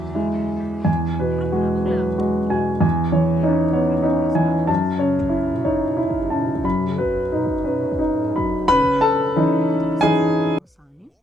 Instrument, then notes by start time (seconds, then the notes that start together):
grand piano
Already playing: E2 F#3 E5
0.15 G#3 E4
0.85 E2 G#5
1.19 B2 B4
1.52 G#3 F#4
1.86 F#3 B4
2.18 G#3 F#4
2.50 B2 G#5
2.81 E2 G#5
3.12 E3 C#5
3.43 C#4 D#4
3.73 B3 C#5
4.02 C#4 D#4
4.35 E3 G#5
4.67 F#2 A5
4.98 C#3 C#5
5.29 E4
5.64 D#4 C#5
5.97 E4
6.30 C#3 A5
6.64 F#2 B5
6.98 F#3 B4
7.32 D#4
7.64 C#4 B4
7.99 D#4
8.35 F#3 B5
8.68 C#3 B4 B5
9.01 A4 A5
9.36 E3 C#4 D#4
10.01 E3 C#4 D#4 G#4 G#5